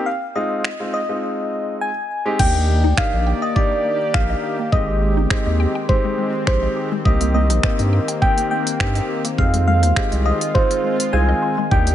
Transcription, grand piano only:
0.35 0.65 G#3 medium
0.35 0.65 C4 medium
0.35 0.66 D#4 medium
0.35 0.66 F4 medium
0.80 0.99 G#3 medium
0.80 0.99 C4 medium
0.80 1.00 D#4 medium
0.80 1.00 F4 medium
1.09 1.88 G#3 medium
1.09 1.88 C4 medium
1.09 1.88 D#4 medium
1.09 1.88 F4 medium
2.25 2.39 G#3 medium
2.25 2.39 C4 medium
2.25 2.38 D#4 medium
2.25 2.38 G4 medium
2.39 2.80 A#3 medium
2.39 2.80 D4 medium
2.39 2.80 D#4 medium
2.39 2.80 G4 medium
2.97 3.38 A#3 medium
2.97 3.38 D4 medium
2.97 3.38 D#4 medium
2.97 3.38 G4 medium
3.56 3.96 A#3 medium
3.56 3.96 D4 medium
3.56 3.96 D#4 medium
3.56 3.96 G4 medium
4.14 4.54 A#3 medium
4.14 4.55 D4 medium
4.14 4.55 D#4 medium
4.14 4.55 G4 medium
4.72 5.13 G#3 medium
4.72 5.13 C4 medium
4.72 5.13 D#4 medium
4.72 5.13 G4 medium
5.31 5.71 G#3 medium
5.31 5.71 C4 medium
5.31 5.71 D#4 medium
5.31 5.71 G4 medium
5.89 6.29 G#3 medium
5.89 6.29 C4 medium
5.89 6.29 D#4 medium
5.89 6.30 G4 medium
6.47 6.87 G#3 medium
6.47 6.88 C4 medium
6.47 6.88 D#4 medium
6.47 6.88 G4 medium
7.05 7.46 A#3 medium
7.05 7.46 C4 medium
7.05 7.46 D#4 medium
7.05 7.46 G4 medium
7.63 8.04 A#3 medium
7.63 8.04 C4 medium
7.63 8.04 D#4 medium
7.63 8.04 G4 medium
8.22 8.62 A#3 medium
8.22 8.62 C4 medium
8.22 8.62 D#4 medium
8.22 8.62 G4 medium
8.80 9.20 A#3 medium
8.80 9.21 C4 medium
8.80 9.21 D#4 medium
8.80 9.21 G4 medium
9.38 9.79 G#3 medium
9.38 9.79 C4 medium
9.38 9.79 D#4 medium
9.38 9.79 F4 medium
9.96 10.37 G#3 medium
9.96 10.37 C4 medium
9.96 10.37 D#4 medium
9.96 10.37 G4 medium
10.55 10.95 G#3 medium
10.55 10.95 C4 medium
10.55 10.95 D#4 medium
10.55 10.95 F4 medium
11.13 11.53 G#3 medium
11.13 11.54 C4 medium
11.13 11.54 D#4 medium
11.13 11.54 F4 medium
11.71 11.95 A#3 medium
11.71 11.95 D4 medium
11.71 11.95 D#4 medium
11.71 11.95 G4 medium

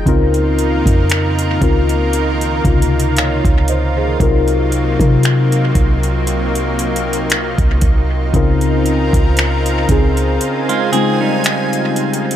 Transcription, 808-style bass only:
0.06 0.83 C#2 loud
0.86 1.58 F2 loud
1.62 2.61 C#2 loud
2.65 3.41 C#2 loud
3.45 4.17 C#2 loud
4.20 4.97 C2 loud
5.00 5.72 C3 loud
5.75 7.54 C2 medium
7.58 7.81 C2 loud
7.82 8.32 C2 medium
8.34 9.10 C#2 loud
9.13 9.86 C#2 loud
9.89 10.39 C#2 loud

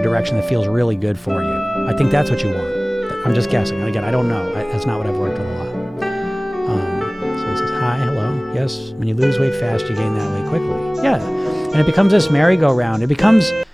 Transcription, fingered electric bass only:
0.00 0.23 B1 medium
0.27 1.22 A#1 medium
1.27 2.22 A1 medium
2.26 3.21 E2 medium
3.25 4.20 C#2 medium
4.24 5.19 F#2 medium
5.23 6.18 B1 medium
6.23 7.18 F#2 medium
7.22 8.17 D2 medium
8.21 9.17 A1 medium
9.21 10.16 G1 medium
10.20 11.16 D2 medium
11.20 12.15 F#1 medium
12.19 13.15 C#2 medium
13.19 13.63 F1 medium

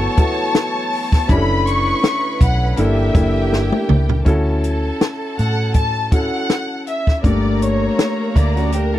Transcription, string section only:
0.00 1.26 C#5 medium
0.00 1.26 C#6 medium
1.28 2.74 B4 medium
1.28 2.75 B5 medium
2.78 4.24 G4 medium
2.78 4.24 G5 medium
4.24 6.82 A4 medium
4.24 6.82 A5 loud
7.23 8.99 A#3 medium
7.23 8.99 A#5 medium

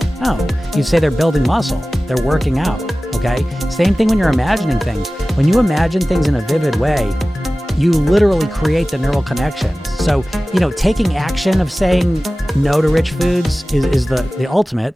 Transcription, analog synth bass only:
0.01 0.10 F1 loud
0.25 0.34 D#1 loud
0.39 0.46 G#1 loud
0.63 0.70 F1 medium
0.87 0.94 F1 medium
1.11 1.18 F1 medium
1.35 1.42 F1 medium
1.69 1.78 F1 loud
1.93 2.02 F1 loud
2.17 2.26 D#1 loud
2.31 2.57 G#1 loud
2.55 2.62 F1 medium
2.65 2.74 F1 medium
3.13 3.22 G1 medium
3.27 3.34 F1 loud
3.61 3.70 F1 medium
3.85 3.94 F1 loud
4.09 4.18 D#1 loud
4.23 4.30 G#1 medium
4.47 4.54 F1 medium
4.71 4.78 F1 medium
4.95 5.02 F1 medium
5.19 5.26 F1 medium
5.53 5.62 F1 loud
5.77 5.86 F1 loud
6.01 6.10 D#1 loud
6.15 6.22 G#1 loud
6.87 6.94 G1 medium
6.97 7.13 D#1 medium
7.11 7.25 C2 medium
7.45 7.54 F1 medium
7.69 7.78 F1 loud
7.93 8.02 D#1 loud
8.07 8.14 G#1 medium
8.31 8.38 F1 medium
8.55 8.62 F1 medium
8.79 8.86 F1 medium
9.03 9.10 F1 loud
9.37 9.46 F1 medium
9.61 9.70 F1 loud
9.85 9.94 D#1 loud
9.99 10.25 G#1 medium
10.23 10.30 F1 medium
10.33 10.42 F1 medium
10.81 10.90 G1 medium
10.95 11.02 F1 medium
11.29 11.38 F1 medium
11.53 11.62 F1 loud
11.77 11.86 D#1 loud
11.91 11.98 G#1 loud
12.15 12.22 F1 medium
12.39 12.46 F1 medium
12.63 12.70 F1 medium
12.87 12.94 F1 loud
13.21 13.30 F1 medium
13.45 13.54 F1 loud
13.69 13.78 D#1 loud
13.83 14.09 G#1 medium
14.07 14.14 F1 medium
14.17 14.26 F1 medium

